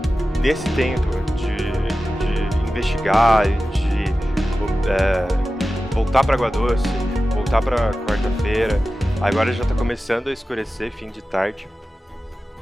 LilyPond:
<<
  \new Staff \with { instrumentName = "Synth arpeggio sound" } { \time 4/4 \key ees \minor \tempo 4 = 97 ees'16 f'16 ges'16 bes'16 ees'16 f'16 ges'16 bes'16 ees'16 f'16 ges'16 bes'16 ees'16 f'16 ges'16 bes'16 | ees'16 f'16 ges'16 bes'16 ees'16 f'16 ges'16 bes'16 ees'16 f'16 ges'16 bes'16 ees'16 f'16 ges'16 bes'16 | des'16 ges'16 bes'16 des''16 des'16 ges'16 bes'16 des''16 des'16 ges'16 bes'16 des''16 des'16 ges'16 bes'16 des''16 | des'16 ges'16 bes'16 des''16 des'16 ges'16 bes'16 des''16 des'16 ges'16 bes'16 des''16 des'16 ges'16 bes'16 des''16 | }
  \new Staff \with { instrumentName = "Analog synth pad" } { \time 4/4 \key ees \minor << { <ees f' bes'>1~ | <ees f' bes'>1 | <bes ges'>1~ | <bes ges'>1 | } \\ { <ees' ges'>1~ | <ees' ges'>1 | des'1 | ees'1 | } >> }
  \new Staff \with { instrumentName = "Analog synth bass" } { \clef bass \time 4/4 \key ees \minor ees,,8 ees,,16 r16 ees,,8 ees,,8 bes,,8 ees,,16 ees,,16 ees,,8 ees,,8 | ees,,8 ees,,16 r16 ees,,8 ees,,8 bes,,8 ees,,16 ees,,16 ees,,8 ees,,8 | ges,,8 ges,,16 r16 ges,,8 ges,,8 des,8 ges,,16 ges,,16 ges,,8 ges,,8 | ges,,8 ges,,16 r16 ges,,8 ges,,8 ges,,16 r16 ges,16 ges,,16 ges,8 ges,,8 | }
  \new DrumStaff \with { instrumentName = "Drums" } \drummode { \time 4/4 <hh bd>16 hh16 hh16 hh16 <hh sn>16 hh16 <hh bd>16 hh16 <hh bd>16 hh16 hh16 hh16 <hh sn>16 hh16 hh16 hh16 | <hh bd>16 hh16 hh16 hh16 <hh sn>16 hh16 <hh bd>16 hh16 <hh bd>16 hh16 <hh bd>16 hh16 <hh sn>16 hh16 hh16 hh16 | <hh bd>16 hh16 hh16 hh16 <hh sn>16 hh16 <hh bd>16 hh16 <hh bd>16 hh16 hh16 hh16 <hh sn>16 hh16 hh16 hh16 | <hh bd>16 hh16 hh16 hh16 <hh sn>16 hh16 <hh bd>16 hh16 <hh bd>16 hh16 <hh bd sn>16 hh16 <hh sn>16 hh16 hh16 hh16 | }
>>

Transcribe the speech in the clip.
nesse tempo de, de investigar e de é, voltar para Água Doce, voltar para quarta-feira, agora já está começando a escurecer, fim de tarde.